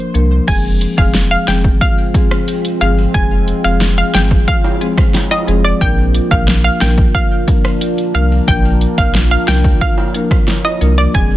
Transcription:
Already playing: F3 A#3 D4 A#4 C5
0.14 C2 F3 A#3 D4 A#4, closed hi-hat
0.48 F1 F3 G#3 C4 F4 G#4 G#5, kick, closed hi-hat, crash, maracas
0.65 maracas
0.81 closed hi-hat, maracas
0.97 F1 F3 G#3 C4 G#4 F5, kick, maracas
1.14 snare, closed hi-hat, maracas
1.31 F5, maracas
1.48 F1 F3 G#3 C4 G#4 G5, snare, closed hi-hat, maracas
1.64 kick, maracas
1.81 F5, kick, closed hi-hat, maracas
1.98 maracas
2.14 F3 G#3 C4 G#4, kick, closed hi-hat, maracas
2.31 cross-stick, maracas
2.48 closed hi-hat, maracas
2.64 closed hi-hat, maracas
2.81 G1 F3 G#3 C4 G#4 F5, closed hi-hat, maracas
2.98 maracas
3.14 F1 F3 G#3 C4 G#4 G#5, kick, closed hi-hat, maracas
3.31 maracas
3.48 closed hi-hat, maracas
3.64 F1 F3 G#3 C4 G#4 F5, maracas
3.81 snare, closed hi-hat, maracas
3.98 F5, maracas
4.14 G1 F3 G#3 C4 G#4 G5, snare, closed hi-hat, maracas
4.31 kick, maracas
4.48 F5, kick, closed hi-hat, maracas
4.64 high timbale, maracas
4.81 F3 G#3 C4 G#4, closed hi-hat, maracas
4.98 kick, cross-stick, maracas
5.14 snare, closed hi-hat, high timbale, maracas
5.31 D#5, closed hi-hat, high timbale, maracas
5.48 F1 F3 G#3 C4 G#4, closed hi-hat, maracas
5.65 D5, maracas
5.81 A#1 F3 A#3 D4 A#4 G5, kick, closed hi-hat, maracas
5.98 maracas
6.15 closed hi-hat, maracas
6.31 A#1 F3 A#3 D4 A#4 F5, kick, maracas
6.48 snare, closed hi-hat, maracas
6.64 F5, maracas
6.81 A#1 F3 A#3 D4 A#4 G5, snare, closed hi-hat, maracas
6.98 kick, maracas
7.15 F5, kick, closed hi-hat, maracas
7.31 maracas
7.48 F3 A#3 D4 A#4, kick, closed hi-hat, maracas
7.64 cross-stick, maracas
7.81 closed hi-hat, maracas
7.98 closed hi-hat, maracas
8.14 C2 F3 A#3 D4 A#4 F5, closed hi-hat, maracas
8.32 maracas
8.48 A#1 F3 A#3 D4 A#4 G5, kick, closed hi-hat, maracas
8.65 maracas
8.81 closed hi-hat, maracas
8.98 A#1 F3 A#3 D4 A#4 F5, kick, maracas
9.15 snare, closed hi-hat, maracas
9.31 F5, maracas
9.48 C2 F3 A#3 D4 A#4 G5, snare, closed hi-hat, maracas
9.64 kick, maracas
9.81 F5, kick, closed hi-hat, maracas
9.98 high timbale, maracas
10.14 F3 A#3 D4 A#4, closed hi-hat, maracas
10.31 kick, cross-stick, maracas
10.48 snare, closed hi-hat, high timbale, maracas
10.65 D#5, high timbale, maracas
10.81 C2 F3 A#3 D4 A#4, closed hi-hat, maracas
10.98 D5, maracas
11.14 F1 F3 G#3 C4 G#4 G#5, kick, closed hi-hat, maracas
11.31 maracas

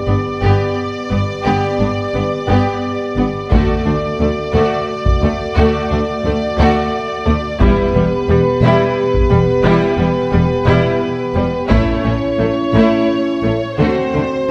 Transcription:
Already playing: B3 G4 D5
0.07 G1 G2 B3
0.42 G1 G2 B3 G4
1.10 G1 G2 B3
1.44 G1 G2 B3 G4
1.80 G1 G2 B3 D4
2.14 G1 G2 B3
2.48 G1 G2 B3 G4
3.17 G1 G2 B3
3.51 D2 A3 F#4 D5, taiko
3.85 D2 A3 D4
4.19 D2 A3
4.54 D2 A3 F#4
5.06 taiko
5.22 D2 A3
5.57 D2 A3 F#4
5.90 D2 A3 D4
6.24 D2 A3
6.58 D2 A3 F#4
7.25 D2 A3
7.60 E1 E2 G3 B3 E4 G4 B4, taiko
7.94 E1 E2 G3 B3
8.28 E1 E2 G3
8.62 E1 E2 G3 E4
9.14 taiko
9.30 E1 E2 G3
9.64 E1 E2 G3 E4
9.98 E1 E2 G3 B3
10.32 E1 E2 G3
10.66 E1 E2 G3 E4
11.35 E1 E2 G3
11.69 A1 A2 A3 C#4 E4 C#5, taiko
12.04 A1 A2 A3 C#4
12.38 A1 A2 A3
12.73 A1 A2 A3 E4
13.43 A1 A2 A3
13.78 D2 D3 A3 C4 F#4 C5
14.14 D2 D3 A3 D4

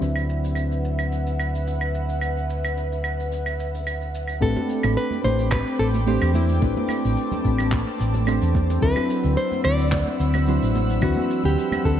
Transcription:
Already playing: E5
0.00 D2 F#3 C4 D4 E4 B4 F#5, closed hi-hat, shaker
0.16 closed hi-hat, claves
0.29 shaker
0.44 closed hi-hat, shaker
0.55 closed hi-hat, claves, shaker
0.71 closed hi-hat, shaker
0.85 shaker
0.98 closed hi-hat, claves, shaker
1.11 closed hi-hat, shaker
1.27 closed hi-hat, shaker
1.40 claves, shaker
1.55 closed hi-hat, shaker
1.67 closed hi-hat, shaker
1.81 claves, shaker
1.95 shaker
2.09 closed hi-hat, shaker
2.21 closed hi-hat, claves, shaker
2.37 closed hi-hat
2.50 shaker
2.64 closed hi-hat, claves, shaker
2.77 closed hi-hat, shaker
2.92 closed hi-hat, shaker
3.04 claves, shaker
3.19 closed hi-hat, shaker
3.31 closed hi-hat, shaker
3.46 closed hi-hat, claves, shaker
3.60 shaker
3.74 closed hi-hat, shaker
3.86 closed hi-hat, claves, shaker
4.01 closed hi-hat, shaker
4.15 shaker
4.28 closed hi-hat, claves, shaker
4.41 A1 A3 C4 D4 G4 A4 B4 G5 B5 D6, kick, closed hi-hat, shaker
4.57 muted conga, high conga
4.69 closed hi-hat, shaker
4.83 A1, closed hi-hat, muted conga, claves, shaker
4.96 B4, closed hi-hat, shaker
5.11 high conga, shaker
5.23 A1 A3 C4 D4 G4 B4 C5, closed hi-hat, muted conga, shaker
5.38 closed hi-hat, shaker
5.51 B4, kick, clap, closed hi-hat, muted conga, high conga, claves, shaker
5.67 shaker
5.79 A1 A4, shaker
5.94 closed hi-hat, muted conga, high conga, shaker
6.07 A3 C4 D4 G4 C5, closed hi-hat, shaker
6.22 E2, closed hi-hat, muted conga, claves, shaker
6.34 E4, high conga, shaker
6.48 closed hi-hat, shaker
6.60 A1 A3 C4 D4 G4 B4 A5, kick, closed hi-hat, muted conga, shaker
6.77 high conga
6.89 closed hi-hat, muted conga, claves, shaker
7.04 A1, closed hi-hat, shaker
7.17 closed hi-hat, shaker
7.32 muted conga, high conga, low conga, shaker
7.44 A1 A3 C4 D4 G4 B4, kick, closed hi-hat, shaker
7.58 closed hi-hat, muted conga, claves, shaker
7.71 kick, clap, closed hi-hat, high conga, shaker
7.87 shaker
7.99 A1, closed hi-hat, muted conga, shaker
8.14 closed hi-hat, high conga, shaker
8.26 A3 C4 D4 G4 C5, closed hi-hat, muted conga, claves, shaker
8.41 E2, closed hi-hat, shaker
8.55 kick, high conga, shaker
8.69 closed hi-hat, muted conga, shaker
8.81 D2 F#3 C4 D4 E4 B4 F#5 B5 E6, kick, closed hi-hat, shaker
8.96 muted conga, high conga, claves
9.09 closed hi-hat, shaker
9.24 D2, closed hi-hat, shaker
9.37 C5, closed hi-hat, muted conga, shaker
9.52 high conga, shaker
9.64 D2 F#3 C4 D4 E4 B4 D5, closed hi-hat, muted conga, claves, shaker
9.79 closed hi-hat, shaker
9.92 kick, clap, closed hi-hat, high conga, shaker
10.07 muted conga, shaker
10.20 D2, shaker
10.34 closed hi-hat, muted conga, high conga, claves, shaker
10.47 F#3 C4 D4 E4 C5, closed hi-hat, shaker
10.62 A1, closed hi-hat, shaker
10.75 muted conga, high conga, shaker
10.89 closed hi-hat, shaker
11.01 D2 E3 C4 D4 E4 F#4 B4, kick, closed hi-hat, muted conga, claves, shaker
11.17 high conga
11.29 closed hi-hat, shaker
11.44 D2 G4, closed hi-hat, muted conga, shaker
11.58 closed hi-hat, shaker
11.72 muted conga, high conga, low conga, claves, shaker
11.83 D2 F#3 C4 D4 E4 A4 B4, kick, closed hi-hat, shaker

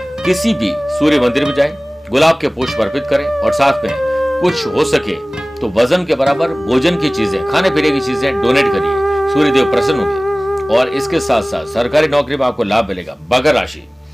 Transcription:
Already playing: G#4 C5
0.18 D#5
0.25 C#5 D5
0.37 D5
1.45 D#5
1.79 D5
2.62 D#5
2.68 D5
3.88 C5 D5
3.96 C5
4.48 G4 G#4
4.67 G#4
5.33 C5
5.37 G#4
6.26 D#4
6.32 G4
7.19 E4
7.55 F4
7.91 F#4
8.26 G4

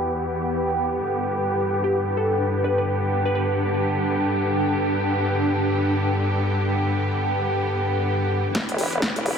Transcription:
Already playing: E2 E3 B3 E4 G4 B4 G5
0.99 G2 D3 D4
1.84 G4
2.17 A4
2.64 B4
2.78 B4
3.25 B4
3.35 B4
8.55 E1 E4, kick, snare, closed hi-hat, riser
8.69 closed hi-hat
8.78 E1, open hi-hat
8.93 closed hi-hat
9.02 kick, snare, closed hi-hat
9.16 E1, closed hi-hat
9.26 open hi-hat

